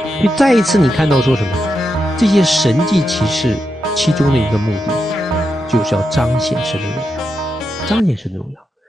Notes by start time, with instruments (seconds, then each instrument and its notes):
Already playing: tanpura D#2 A#2 D#3
0.03 sitar D#3, tabla ke
0.12 tanpura D#3, tabla te
0.25 sitar D#4, tabla na
0.47 sitar F#3, tabla te
0.67 sitar F3, tabla na
0.72 tanpura D#2
0.79 sitar F#3
0.89 sitar G#3, tabla te
1.10 sitar A#3, tabla na
1.31 tanpura A#2, sitar D#4, tabla ke
1.53 sitar G#3, tabla na, tabla ge
1.64 sitar F#3
1.74 sitar F3, tabla te
1.91 tanpura D#3, tabla na, tabla ge
1.96 sitar D#3
2.16 sitar D#4, tabla te
2.37 sitar D#4, tabla na
2.50 tanpura D#3
2.58 sitar D#4, tabla na
2.79 sitar G#3, tabla na
3.00 sitar F3, tabla te
3.09 tanpura D#2
3.21 sitar D#3, tabla na, tabla ge
3.44 sitar D#4
3.67 tanpura A#2
3.83 sitar G#3, tabla na
4.04 sitar F3, tabla te
4.25 tanpura D#3, sitar D#3, tabla na, tabla ge
4.47 sitar D#4
4.68 sitar D#4
4.86 tanpura D#3, sitar G#3, tabla na
5.10 sitar F3, tabla te
5.31 tanpura A#2, sitar D#3 D#4, tabla na, tabla ge
5.52 tabla te
5.73 sitar D#4, tabla na
5.90 tanpura D#3, sitar D#4, tabla na
6.14 sitar D#4, tabla tin, tabla ge
6.35 sitar D#4, tabla na
6.48 tanpura D#3
6.55 sitar A#3, tabla na
6.76 sitar D#4, tabla te
6.97 sitar D#4, tabla na
7.07 tanpura D#2
7.17 sitar C4, tabla te
7.38 tabla na
7.59 sitar C#4, tabla te
7.66 tanpura A#2
7.80 sitar C#4, tabla na, tabla ge
7.93 sitar C4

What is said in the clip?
所以再一次，你看到说什么？这些神迹奇事。其中的一个目的，就是要彰显神的荣耀，彰显神的荣耀。